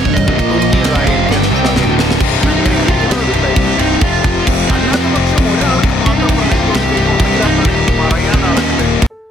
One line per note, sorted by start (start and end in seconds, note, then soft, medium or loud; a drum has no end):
0.00 0.14 C2 medium
0.00 0.14 C#5 medium
0.04 0.15 C1 medium
0.04 0.14 G2 medium
0.04 kick medium
0.14 0.27 C1 medium
0.14 0.26 C2 medium
0.14 0.26 G2 medium
0.14 0.35 D#5 medium
0.14 kick medium
0.14 ride medium
0.27 0.38 C1 loud
0.27 0.37 C2 medium
0.27 0.38 G2 loud
0.27 kick medium
0.37 0.70 A#1 loud
0.37 0.71 A#2 medium
0.37 0.72 F3 loud
0.37 0.72 A#3 loud
0.37 0.57 D#5 medium
0.37 kick medium
0.37 ride medium
0.59 1.06 D#5 loud
0.59 ride medium
0.72 0.94 C2 loud
0.72 0.94 C3 medium
0.72 0.94 G3 loud
0.72 0.95 C4 loud
0.72 kick loud
0.84 snare loud
0.84 ride loud
0.95 1.06 C1 loud
0.95 1.05 C2 medium
0.95 1.06 G2 loud
0.95 kick medium
1.04 1.28 F1 medium
1.04 1.28 F2 loud
1.04 1.29 C3 medium
1.04 1.29 F3 loud
1.04 1.27 F5 medium
1.04 kick medium
1.04 ride medium
1.27 1.50 G1 medium
1.27 1.51 G2 medium
1.27 1.51 D3 loud
1.27 1.51 G3 loud
1.27 1.92 G5 loud
1.31 snare medium
1.42 snare medium
1.51 1.72 C2 medium
1.51 1.73 C3 medium
1.51 1.74 G3 medium
1.51 1.74 C4 loud
1.65 snare medium
1.74 1.84 C1 medium
1.74 1.85 C2 medium
1.74 1.85 G2 loud
1.74 snare loud
1.85 2.17 D1 loud
1.85 2.19 D2 medium
1.85 2.19 A2 medium
1.85 2.20 D3 medium
1.99 snare loud
2.11 snare loud
2.19 2.36 C1 medium
2.19 2.41 C2 medium
2.19 2.42 G2 medium
2.19 2.42 C3 loud
2.19 kick loud
2.19 crash loud
2.19 crash medium
2.42 2.59 C1 loud
2.42 2.64 C2 medium
2.42 2.65 G2 medium
2.42 2.65 C3 loud
2.42 2.89 D#4 medium
2.42 kick medium
2.42 crash medium
2.65 2.82 C1 medium
2.65 2.86 C2 loud
2.65 2.87 G2 loud
2.65 2.87 C3 medium
2.65 kick medium
2.65 crash medium
2.88 3.04 C1 medium
2.88 3.08 C2 medium
2.88 3.09 G2 loud
2.88 3.10 C3 loud
2.88 3.12 F4 loud
2.88 kick medium
2.88 crash medium
3.10 3.31 C2 loud
3.10 3.27 C2 loud
3.10 3.32 G2 loud
3.10 3.32 C3 loud
3.10 3.33 G4 loud
3.10 snare loud
3.10 crash medium
3.32 3.49 C1 loud
3.32 3.54 C2 loud
3.32 3.54 G2 medium
3.32 3.55 C3 loud
3.32 3.81 G4 loud
3.32 crash medium
3.55 3.76 C2 medium
3.55 3.72 C2 medium
3.55 3.77 G2 loud
3.55 3.78 C3 loud
3.55 kick loud
3.55 crash medium
3.78 3.94 C1 loud
3.78 3.99 C2 medium
3.78 4.00 G2 medium
3.78 3.99 C3 medium
3.78 4.02 D#4 medium
3.78 crash medium
4.00 4.17 F1 medium
4.00 4.22 F2 medium
4.00 4.23 C3 loud
4.00 4.23 F3 loud
4.00 4.44 F4 medium
4.00 kick loud
4.00 crash medium
4.23 4.40 F1 loud
4.23 4.45 F2 medium
4.23 4.46 C3 medium
4.23 4.46 F3 loud
4.23 kick medium
4.23 crash medium
4.46 4.63 F1 loud
4.46 4.68 F2 medium
4.46 4.69 C3 loud
4.46 4.69 F3 loud
4.46 kick medium
4.46 crash loud
4.68 4.86 F1 medium
4.68 4.90 F2 loud
4.68 4.91 C3 loud
4.68 4.91 F3 loud
4.68 5.11 C4 loud
4.68 kick medium
4.68 crash medium
4.91 5.13 F2 loud
4.91 5.08 F2 medium
4.91 5.14 C3 loud
4.91 5.14 F3 loud
4.91 snare loud
4.91 crash medium
5.14 5.32 F1 medium
5.14 5.36 F2 medium
5.14 5.36 C3 loud
5.14 5.37 F3 loud
5.14 crash medium
5.37 5.58 F2 medium
5.37 5.54 F2 medium
5.37 5.59 C3 medium
5.37 5.60 F3 loud
5.37 kick loud
5.37 crash loud
5.60 5.77 B1 medium
5.60 5.81 F2 medium
5.60 5.82 C3 medium
5.60 5.82 F3 loud
5.60 crash medium
5.82 6.00 C1 medium
5.82 6.03 C2 loud
5.82 6.03 G2 loud
5.82 6.04 C3 loud
5.82 kick loud
5.82 crash medium
6.04 6.22 C1 medium
6.04 6.26 C2 loud
6.04 6.26 G2 medium
6.04 6.27 C3 medium
6.04 6.53 D#4 loud
6.04 kick medium
6.04 crash medium
6.27 6.45 C1 loud
6.27 6.49 C2 medium
6.27 6.49 G2 loud
6.27 6.50 C3 loud
6.27 kick loud
6.27 crash loud
6.50 6.68 C1 medium
6.50 6.71 C2 loud
6.50 6.72 G2 loud
6.50 6.72 C3 loud
6.50 6.72 F4 loud
6.50 kick medium
6.50 crash medium
6.72 6.94 C2 loud
6.72 6.91 C2 loud
6.72 6.95 G2 loud
6.72 6.96 C3 loud
6.72 6.98 G4 loud
6.72 snare loud
6.72 crash medium
6.96 7.13 C1 medium
6.96 7.17 C2 loud
6.96 7.17 G2 loud
6.96 7.18 C3 loud
6.96 7.45 G4 loud
6.96 crash medium
7.18 7.40 C2 medium
7.18 7.36 C2 medium
7.18 7.40 G2 medium
7.18 7.41 C3 loud
7.18 kick loud
7.18 crash loud
7.41 7.59 C1 loud
7.41 7.63 C2 medium
7.41 7.63 G2 medium
7.41 7.63 C3 medium
7.41 7.67 D#4 medium
7.41 crash medium
7.64 7.81 D#1 loud
7.64 7.86 D#2 loud
7.64 7.87 A#2 loud
7.64 7.87 D#3 loud
7.64 8.08 G4 medium
7.64 kick loud
7.64 crash medium
7.87 8.04 D#1 loud
7.87 8.09 D#2 medium
7.87 8.09 A#2 loud
7.87 8.10 D#3 loud
7.87 kick medium
7.87 crash medium
8.10 8.27 D#1 medium
8.10 8.31 D#2 loud
8.10 8.32 A#2 loud
8.10 8.33 D#3 loud
8.10 kick loud
8.10 crash loud
8.32 8.50 D#1 medium
8.32 8.54 D#2 medium
8.32 8.55 A#2 loud
8.32 8.55 D#3 loud
8.32 8.75 C#4 loud
8.32 kick medium
8.32 crash medium
8.55 8.78 D#2 medium
8.55 8.73 D#2 loud
8.55 8.78 A#2 loud
8.55 8.79 D#3 loud
8.55 snare loud
8.55 crash medium
8.79 8.95 D#1 medium
8.79 9.00 D#2 medium
8.79 9.01 A#2 medium
8.79 9.02 D#3 medium
8.79 crash medium
9.02 9.06 D#2 medium
9.02 9.06 A#2 loud
9.02 9.06 D#3 loud
9.02 kick loud
9.02 crash medium